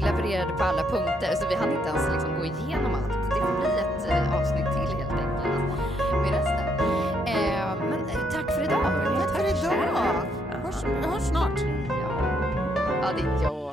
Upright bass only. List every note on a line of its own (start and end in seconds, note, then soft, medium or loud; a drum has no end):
0.03 0.54 D#2 medium
0.59 0.70 D2 medium
0.71 1.35 A#1 medium
1.39 1.90 A#1 medium
1.95 2.06 C#2 medium
2.07 2.71 D#2 medium
2.74 3.38 G#1 medium
3.41 3.92 B1 medium
3.95 4.08 G#2 medium
4.08 4.73 C#2 medium
4.76 5.08 G#1 medium
5.10 5.41 G1 medium
5.44 5.75 F#1 medium
5.77 6.09 G1 medium
6.11 6.75 C#2 medium
6.79 7.30 F#2 medium
7.34 muted upright bass stroke soft
7.46 8.11 A#2 medium
8.13 8.45 B2 medium
8.48 8.79 F#2 medium
8.82 9.46 F#2 medium
9.49 10.00 F2 medium
10.04 muted upright bass stroke soft
10.16 10.67 A#1 medium
10.72 10.83 G#1 medium
10.84 11.16 A#1 medium
11.17 11.50 C2 medium
11.50 11.84 C#2 medium
11.85 12.18 A#1 medium
12.18 12.51 D2 medium
12.52 12.85 B1 medium
12.85 13.18 A1 medium
13.19 13.49 C2 loud